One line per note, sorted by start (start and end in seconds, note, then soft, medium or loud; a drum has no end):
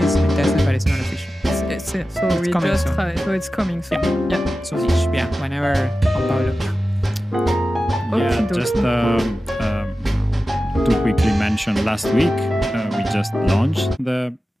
0.00 0.14 F2 loud
0.00 0.41 G3 medium
0.00 0.41 A#3 medium
0.00 0.41 D4 medium
0.00 0.41 E4 medium
0.00 snare soft
0.15 0.57 E2 medium
0.15 snare medium
0.29 snare medium
0.43 0.57 G3 medium
0.43 0.58 A#3 medium
0.43 0.58 D4 medium
0.43 0.58 E4 medium
0.43 snare medium
0.57 1.00 G2 medium
0.57 snare medium
0.57 hi-hat pedal medium
0.86 kick medium
0.86 crash medium
1.01 1.43 F2 medium
1.01 brush sweep soft
1.01 kick soft
1.01 snare soft
1.43 1.85 D2 medium
1.43 1.70 G3 medium
1.43 1.71 A3 medium
1.43 1.71 C4 medium
1.43 1.71 E4 medium
1.43 kick soft
1.43 snare medium
1.43 hi-hat pedal soft
1.48 2.14 D5 medium
1.86 2.01 C2 medium
1.86 brush sweep soft
1.86 kick soft
1.86 snare soft
2.01 2.14 A1 medium
2.15 2.29 F1 medium
2.15 2.30 E5 loud
2.29 2.56 E2 medium
2.29 2.59 C5 medium
2.29 kick soft
2.29 snare medium
2.29 hi-hat pedal medium
2.57 muted upright bass stroke soft
2.57 snare soft
2.62 3.01 C#5 medium
2.73 3.15 D#2 medium
2.73 brush sweep soft
2.73 kick soft
2.73 snare soft
3.15 3.57 C#2 medium
3.15 kick soft
3.15 snare medium
3.15 hi-hat pedal medium
3.19 3.85 C#5 medium
3.59 4.01 C2 medium
3.59 brush sweep soft
3.59 kick soft
3.59 snare soft
3.91 4.04 D#5 medium
4.02 4.28 D#2 medium
4.02 4.45 G3 medium
4.02 4.46 C4 medium
4.02 4.46 C#4 medium
4.02 4.46 F4 medium
4.02 4.32 C5 medium
4.02 kick soft
4.02 snare medium
4.02 hi-hat pedal medium
4.29 4.71 D5 medium
4.29 muted upright bass stroke soft
4.29 snare soft
4.45 4.87 D2 medium
4.45 brush sweep soft
4.45 kick soft
4.45 snare soft
4.73 5.28 A3 medium
4.73 5.28 C4 medium
4.73 5.28 E4 medium
4.73 5.29 F4 medium
4.88 5.30 E2 medium
4.88 5.57 E5 medium
4.88 kick soft
4.88 snare medium
4.88 hi-hat pedal medium
5.17 snare soft
5.31 5.73 F2 medium
5.31 brush sweep soft
5.31 kick soft
5.31 snare soft
5.63 5.75 F5 medium
5.74 6.16 G2 medium
5.74 6.03 D5 medium
5.74 kick soft
5.74 snare medium
5.74 hi-hat pedal soft
6.02 6.44 D#5 medium
6.02 kick medium
6.02 ride medium
6.17 6.31 A2 medium
6.17 6.43 B3 medium
6.17 6.43 C4 medium
6.17 6.43 D#4 medium
6.17 6.43 G4 medium
6.17 brush sweep soft
6.31 6.44 G2 medium
6.45 6.59 D#2 medium
6.60 7.02 G2 medium
6.60 kick soft
6.60 snare medium
6.60 hi-hat pedal medium
7.03 7.45 G#2 medium
7.03 brush sweep soft
7.03 kick soft
7.03 snare soft
7.32 7.86 A#3 medium
7.32 7.86 C4 medium
7.32 7.87 F4 medium
7.32 7.87 G#4 medium
7.32 7.47 F#5 medium
7.46 7.88 F2 medium
7.46 7.74 A#5 medium
7.46 kick soft
7.46 snare medium
7.46 hi-hat pedal medium
7.75 7.89 G#5 medium
7.88 8.30 G2 medium
7.88 brush sweep soft
7.88 kick soft
7.88 snare soft
7.93 8.19 A5 medium
8.16 8.30 A#3 medium
8.16 8.30 C4 medium
8.16 8.30 F4 medium
8.16 8.31 A4 medium
8.16 8.33 F5 medium
8.31 8.73 D2 medium
8.31 kick soft
8.31 snare medium
8.31 hi-hat pedal medium
8.37 8.62 D5 medium
8.60 snare soft
8.64 8.77 A#4 medium
8.74 9.16 C2 medium
8.74 brush sweep soft
8.74 kick soft
8.74 snare soft
8.78 9.02 A4 medium
9.01 9.15 A#3 medium
9.01 9.16 C4 medium
9.01 9.16 F4 medium
9.01 9.16 A4 medium
9.17 9.59 F1 medium
9.17 kick soft
9.17 snare medium
9.17 hi-hat pedal medium
9.47 9.87 C#5 medium
9.47 snare soft
9.60 10.02 F#1 medium
9.60 brush sweep medium
9.60 kick soft
9.60 snare soft
10.04 10.45 G#1 medium
10.04 kick soft
10.04 snare medium
10.04 hi-hat pedal medium
10.32 snare soft
10.46 10.88 F#1 medium
10.46 10.88 G#5 medium
10.46 brush sweep soft
10.46 kick soft
10.46 snare soft
10.75 11.30 A#3 medium
10.75 11.30 C#4 medium
10.75 11.30 E4 medium
10.75 11.30 G#4 medium
10.75 kick soft
10.90 11.31 A#1 medium
10.90 11.19 F#5 medium
10.90 kick soft
10.90 snare medium
10.90 hi-hat pedal medium
11.18 kick medium
11.18 ride medium
11.22 11.74 G5 medium
11.32 11.59 F2 medium
11.32 brush sweep soft
11.61 muted upright bass stroke soft
11.75 12.02 E2 medium
11.75 kick soft
11.75 snare medium
11.75 hi-hat pedal medium
12.03 12.58 A3 medium
12.03 12.59 C4 medium
12.03 12.59 E4 medium
12.03 12.59 G4 medium
12.03 muted upright bass stroke soft
12.03 snare soft
12.19 12.60 G2 medium
12.19 brush sweep soft
12.19 kick soft
12.19 snare soft
12.23 12.48 G5 medium
12.51 12.89 E5 medium
12.61 13.03 A#2 medium
12.61 kick soft
12.61 snare medium
12.61 hi-hat pedal medium
12.76 snare soft
12.90 13.06 F5 medium
12.90 snare soft
13.04 13.46 A2 medium
13.04 13.46 G5 medium
13.04 brush sweep soft
13.04 kick soft
13.04 snare soft
13.33 13.46 A3 medium
13.33 13.46 C4 medium
13.33 13.47 D#4 medium
13.33 13.47 G4 medium
13.47 13.89 G2 medium
13.47 kick soft
13.47 snare medium
13.47 hi-hat pedal soft
13.75 13.89 A3 medium
13.75 13.89 C4 medium
13.75 13.89 E4 medium
13.75 13.90 F#4 medium
13.75 snare soft
13.90 13.97 D2 medium
13.90 brush sweep medium
13.90 kick soft
13.90 snare soft